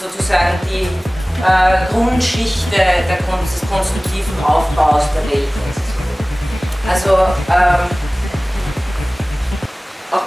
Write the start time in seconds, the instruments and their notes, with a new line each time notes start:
0.20 acid bass E3, kick, closed hi-hat
0.30 closed hi-hat
0.41 analog synth bass E2, acid bass B3, open hi-hat
0.52 acid bass E3, closed hi-hat
0.62 kick, closed hi-hat
0.73 acid bass B3, closed hi-hat
0.84 analog synth bass E2, acid bass E3, open hi-hat
0.95 closed hi-hat
1.05 acid bass B3, kick, closed hi-hat
1.16 acid bass E3, closed hi-hat
1.27 analog synth bass E2, open hi-hat
1.38 acid bass B3, closed hi-hat
1.48 acid bass E3, kick, closed hi-hat
1.59 closed hi-hat
1.70 analog synth bass B1, acid bass B3, open hi-hat
1.80 acid bass E3, closed hi-hat
1.91 kick, closed hi-hat
2.02 acid bass B3, closed hi-hat
2.12 analog synth bass E2, acid bass E3, open hi-hat
2.23 closed hi-hat
2.34 acid bass B3, kick, closed hi-hat
2.45 acid bass E3, closed hi-hat
2.55 analog synth bass E2, open hi-hat
2.66 acid bass B3, closed hi-hat
2.77 acid bass E3, kick, closed hi-hat
2.88 closed hi-hat
2.98 analog synth bass E2, acid bass B3, open hi-hat
3.09 acid bass E3, closed hi-hat
3.20 kick, closed hi-hat
3.30 acid bass B3, closed hi-hat
3.41 analog synth bass B1, acid bass E3, open hi-hat
3.52 closed hi-hat
3.63 acid bass A3, kick, closed hi-hat
3.73 acid bass D3, closed hi-hat
3.84 analog synth bass B1, open hi-hat
3.95 acid bass A3, closed hi-hat
4.05 acid bass D3, kick, closed hi-hat
4.16 closed hi-hat
4.27 analog synth bass B1, acid bass A3, open hi-hat
4.38 acid bass D3, closed hi-hat
4.48 kick, closed hi-hat
4.59 acid bass A3, closed hi-hat
4.70 analog synth bass B1, acid bass D3, open hi-hat
4.80 closed hi-hat
4.91 acid bass A3, kick, closed hi-hat
5.02 acid bass D3, closed hi-hat
5.13 analog synth bass F#1, open hi-hat
5.23 acid bass A3, closed hi-hat
5.34 acid bass D3, kick, closed hi-hat
5.45 closed hi-hat
5.55 analog synth bass B1, acid bass A3, open hi-hat
5.66 acid bass D3, closed hi-hat
5.77 kick, closed hi-hat
5.88 acid bass A3, closed hi-hat
5.98 analog synth bass B1, acid bass D3, open hi-hat
6.09 closed hi-hat
6.20 acid bass A3, kick, closed hi-hat
6.30 acid bass D3, closed hi-hat
6.41 analog synth bass B1, acid bass D3, open hi-hat
6.52 acid bass A3, closed hi-hat
6.62 acid bass B3, kick, closed hi-hat
6.73 closed hi-hat
6.84 analog synth bass B1, acid bass A3, open hi-hat
6.95 acid bass A3, closed hi-hat
7.05 acid bass D3, kick, closed hi-hat
7.16 closed hi-hat
7.27 analog synth bass B1, acid bass G3, open hi-hat
7.37 acid bass D3, closed hi-hat
7.48 kick, closed hi-hat
7.59 acid bass G3, closed hi-hat
7.70 analog synth bass B1, acid bass D3, open hi-hat
7.80 closed hi-hat
7.91 acid bass G3, kick, closed hi-hat
8.02 acid bass D3, closed hi-hat
8.12 analog synth bass B1, open hi-hat
8.23 acid bass G3, closed hi-hat
8.34 acid bass D3, kick, closed hi-hat
8.45 closed hi-hat
8.55 analog synth bass F#1, acid bass G3, open hi-hat
8.66 acid bass D3, closed hi-hat
8.77 kick, closed hi-hat
8.87 acid bass G3, closed hi-hat
8.98 analog synth bass B1, acid bass D3, open hi-hat
9.09 closed hi-hat
9.20 acid bass G3, kick, closed hi-hat
9.30 acid bass D3, closed hi-hat
9.41 analog synth bass B1, open hi-hat
9.52 acid bass G3, closed hi-hat
9.62 acid bass D3, kick